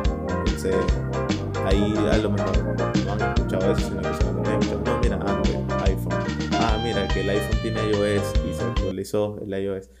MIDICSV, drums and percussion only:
0, 0, Header, 1, 2, 480
1, 0, Start_track
1, 0, Key_signature, -3, "major"
1, 0, Tempo, 414938
1, 62, Time_signature, 4, 2, 24, 8
1, 10309, End_track
2, 0, Start_track
2, 0, Title_t, "Drums"
2, 51, Note_on_c, 9, 42, 80
2, 58, Note_on_c, 9, 36, 102
2, 167, Note_off_c, 9, 42, 0
2, 174, Note_off_c, 9, 36, 0
2, 334, Note_on_c, 9, 42, 69
2, 449, Note_off_c, 9, 42, 0
2, 538, Note_on_c, 9, 36, 83
2, 538, Note_on_c, 9, 38, 96
2, 545, Note_on_c, 9, 42, 72
2, 653, Note_off_c, 9, 36, 0
2, 654, Note_off_c, 9, 38, 0
2, 661, Note_off_c, 9, 42, 0
2, 831, Note_on_c, 9, 42, 67
2, 928, Note_on_c, 9, 38, 30
2, 946, Note_off_c, 9, 42, 0
2, 1020, Note_on_c, 9, 42, 81
2, 1025, Note_on_c, 9, 36, 106
2, 1044, Note_off_c, 9, 38, 0
2, 1136, Note_off_c, 9, 42, 0
2, 1141, Note_off_c, 9, 36, 0
2, 1311, Note_on_c, 9, 42, 74
2, 1426, Note_off_c, 9, 42, 0
2, 1494, Note_on_c, 9, 42, 71
2, 1502, Note_on_c, 9, 38, 94
2, 1610, Note_off_c, 9, 42, 0
2, 1617, Note_off_c, 9, 38, 0
2, 1786, Note_on_c, 9, 42, 74
2, 1902, Note_off_c, 9, 42, 0
2, 1976, Note_on_c, 9, 42, 79
2, 1980, Note_on_c, 9, 36, 104
2, 2091, Note_off_c, 9, 42, 0
2, 2096, Note_off_c, 9, 36, 0
2, 2258, Note_on_c, 9, 42, 74
2, 2374, Note_off_c, 9, 42, 0
2, 2454, Note_on_c, 9, 38, 92
2, 2456, Note_on_c, 9, 36, 78
2, 2461, Note_on_c, 9, 42, 65
2, 2570, Note_off_c, 9, 38, 0
2, 2572, Note_off_c, 9, 36, 0
2, 2577, Note_off_c, 9, 42, 0
2, 2749, Note_on_c, 9, 42, 72
2, 2843, Note_on_c, 9, 38, 32
2, 2865, Note_off_c, 9, 42, 0
2, 2932, Note_on_c, 9, 42, 83
2, 2942, Note_on_c, 9, 36, 96
2, 2959, Note_off_c, 9, 38, 0
2, 3048, Note_off_c, 9, 42, 0
2, 3058, Note_off_c, 9, 36, 0
2, 3220, Note_on_c, 9, 42, 72
2, 3335, Note_off_c, 9, 42, 0
2, 3404, Note_on_c, 9, 42, 73
2, 3411, Note_on_c, 9, 38, 99
2, 3520, Note_off_c, 9, 42, 0
2, 3527, Note_off_c, 9, 38, 0
2, 3553, Note_on_c, 9, 38, 35
2, 3669, Note_off_c, 9, 38, 0
2, 3691, Note_on_c, 9, 42, 75
2, 3807, Note_off_c, 9, 42, 0
2, 3889, Note_on_c, 9, 42, 81
2, 3896, Note_on_c, 9, 36, 111
2, 4004, Note_off_c, 9, 42, 0
2, 4012, Note_off_c, 9, 36, 0
2, 4171, Note_on_c, 9, 42, 72
2, 4286, Note_off_c, 9, 42, 0
2, 4374, Note_on_c, 9, 38, 96
2, 4375, Note_on_c, 9, 36, 78
2, 4381, Note_on_c, 9, 42, 70
2, 4490, Note_off_c, 9, 38, 0
2, 4491, Note_off_c, 9, 36, 0
2, 4497, Note_off_c, 9, 42, 0
2, 4666, Note_on_c, 9, 42, 72
2, 4764, Note_on_c, 9, 38, 32
2, 4782, Note_off_c, 9, 42, 0
2, 4864, Note_on_c, 9, 42, 88
2, 4866, Note_on_c, 9, 36, 110
2, 4880, Note_off_c, 9, 38, 0
2, 4980, Note_off_c, 9, 42, 0
2, 4981, Note_off_c, 9, 36, 0
2, 5150, Note_on_c, 9, 42, 71
2, 5266, Note_off_c, 9, 42, 0
2, 5335, Note_on_c, 9, 42, 73
2, 5342, Note_on_c, 9, 38, 111
2, 5450, Note_off_c, 9, 42, 0
2, 5457, Note_off_c, 9, 38, 0
2, 5620, Note_on_c, 9, 42, 77
2, 5736, Note_off_c, 9, 42, 0
2, 5821, Note_on_c, 9, 36, 109
2, 5827, Note_on_c, 9, 42, 78
2, 5937, Note_off_c, 9, 36, 0
2, 5943, Note_off_c, 9, 42, 0
2, 6102, Note_on_c, 9, 42, 75
2, 6217, Note_off_c, 9, 42, 0
2, 6295, Note_on_c, 9, 36, 80
2, 6298, Note_on_c, 9, 38, 98
2, 6305, Note_on_c, 9, 42, 73
2, 6411, Note_off_c, 9, 36, 0
2, 6414, Note_off_c, 9, 38, 0
2, 6421, Note_off_c, 9, 42, 0
2, 6589, Note_on_c, 9, 42, 76
2, 6684, Note_on_c, 9, 38, 33
2, 6704, Note_off_c, 9, 42, 0
2, 6777, Note_on_c, 9, 42, 81
2, 6783, Note_on_c, 9, 36, 114
2, 6799, Note_off_c, 9, 38, 0
2, 6893, Note_off_c, 9, 42, 0
2, 6899, Note_off_c, 9, 36, 0
2, 7066, Note_on_c, 9, 42, 72
2, 7182, Note_off_c, 9, 42, 0
2, 7260, Note_on_c, 9, 38, 51
2, 7375, Note_off_c, 9, 38, 0
2, 7398, Note_on_c, 9, 38, 60
2, 7513, Note_off_c, 9, 38, 0
2, 7536, Note_on_c, 9, 38, 85
2, 7635, Note_off_c, 9, 38, 0
2, 7635, Note_on_c, 9, 38, 84
2, 7737, Note_on_c, 9, 42, 73
2, 7738, Note_on_c, 9, 36, 101
2, 7751, Note_off_c, 9, 38, 0
2, 7853, Note_off_c, 9, 36, 0
2, 7853, Note_off_c, 9, 42, 0
2, 8008, Note_on_c, 9, 42, 61
2, 8124, Note_off_c, 9, 42, 0
2, 8209, Note_on_c, 9, 37, 88
2, 8214, Note_on_c, 9, 36, 70
2, 8216, Note_on_c, 9, 42, 62
2, 8325, Note_off_c, 9, 37, 0
2, 8329, Note_off_c, 9, 36, 0
2, 8332, Note_off_c, 9, 42, 0
2, 8512, Note_on_c, 9, 42, 68
2, 8628, Note_off_c, 9, 42, 0
2, 8693, Note_on_c, 9, 42, 72
2, 8704, Note_on_c, 9, 36, 96
2, 8809, Note_off_c, 9, 42, 0
2, 8820, Note_off_c, 9, 36, 0
2, 8994, Note_on_c, 9, 42, 60
2, 9110, Note_off_c, 9, 42, 0
2, 9171, Note_on_c, 9, 42, 66
2, 9179, Note_on_c, 9, 37, 98
2, 9287, Note_off_c, 9, 42, 0
2, 9294, Note_off_c, 9, 37, 0
2, 9463, Note_on_c, 9, 42, 75
2, 9579, Note_off_c, 9, 42, 0
2, 9661, Note_on_c, 9, 36, 97
2, 9661, Note_on_c, 9, 42, 68
2, 9776, Note_off_c, 9, 36, 0
2, 9777, Note_off_c, 9, 42, 0
2, 9944, Note_on_c, 9, 42, 68
2, 10060, Note_off_c, 9, 42, 0
2, 10139, Note_on_c, 9, 36, 73
2, 10141, Note_on_c, 9, 37, 82
2, 10148, Note_on_c, 9, 42, 62
2, 10255, Note_off_c, 9, 36, 0
2, 10256, Note_off_c, 9, 37, 0
2, 10263, Note_off_c, 9, 42, 0
2, 10309, End_track
0, 0, End_of_file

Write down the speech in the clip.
Entonces, ahí a lo mejor no han escuchado eso, sino que solamente han escuchado, no, mira, Android, iPhone. Ah, mira, que el iPhone tiene iOS y se actualizó el iOS.